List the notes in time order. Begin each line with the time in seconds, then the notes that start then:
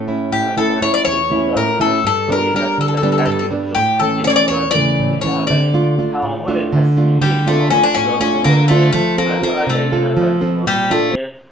Already playing: A2
0.07 A3 C#4 E4
0.32 A2 G4
0.57 A3 C#4 E4 A4
0.81 A3 C#4 E4 C#5
0.94 D5
1.05 E2 C#5
1.30 A3 C#4 E4
1.56 A2 A#4
1.79 A3 C#4 E4 A4
2.04 G2 A4
2.28 G3 B3 D4 A#4
2.54 G3 B3 D4 A#4
2.78 D3 A4
2.88 A4
2.97 A4
3.02 G3 B3 D4 A4
3.12 A4
3.18 A4
3.25 G2 A4
3.32 A4
3.39 A4
3.50 G3 B3 D4
3.75 A2 G4
4.00 E3 A3 C#4 A4
4.24 E3 A3 C#4 C#5 D5
4.30 C#5
4.36 D5
4.48 E2 C#5
4.71 D5
4.75 C#3 E3 A3
4.99 A2
5.21 E3 A3 C#5
5.25 C#4
5.47 D3 D5
5.73 A3 D4 F4
5.98 A3 D4 F4
6.22 A2
6.48 A3 D4 F4
6.73 D3
6.97 A3 D4 F4
7.21 D3 G3
7.46 A3 D4 F4
7.70 A3 C#4 D4 F4
7.83 D4
7.94 A2 C#4
8.20 A3 C#4 D4 F4
8.44 D3 A#3
8.68 A3 D4 F4
8.93 F3 A3
9.18 A#3 C4 F4 A4
9.42 A#3 C4 F4 A4
9.67 C3 A3
9.91 C4 F4 A4
10.17 F3
10.41 C4 F4 A4
10.66 A#2 G3
10.90 A3 A#3 D4 F4